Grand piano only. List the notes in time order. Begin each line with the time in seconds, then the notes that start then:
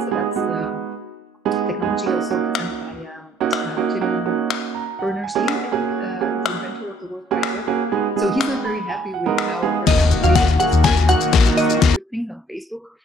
0.11 G#3 B3 D#4 G#4
0.36 G#3 B3 D#4 F#4
1.45 G#3 B3 D#4 G#4
1.82 G#3 B3 D#4 G#4
2.06 A#3 C#4 D#4 F#4
2.31 A#3 C#4 D#4 F#4
3.40 A#3 C#4 D#4 F#4
3.77 A#3 C#4 D#4 F#4
4.01 A#3 C#4 D#4 F#4
4.26 A#3 C#4 D#4 F#4
4.75 A#5
4.99 F#5
5.24 G#5
5.35 A#3 C#4 D#4 G#4
5.48 F#5
5.72 A#3 C#4 F#4 G#4
6.21 A#3 C#4 F#4 G#4
7.31 A#3 C#4 F#4 G#4
7.67 A#3 C#4 F#4 G#4
7.92 G#3 B3 D#4 G#4
8.16 G#3 B3 D#4 G#4
8.65 B5
8.89 G#5
9.14 F#5
9.26 G#3 B3 D#4 A#4
9.38 F#5
9.62 G#3 B3 D#4 G#4 F5
10.23 F#3 A#3 D#4 F#4
10.59 F#3 A#3 D#4 G#4
11.09 F#3 A#3 D#4 F#4
11.45 F#3 A#3 D#4 F#4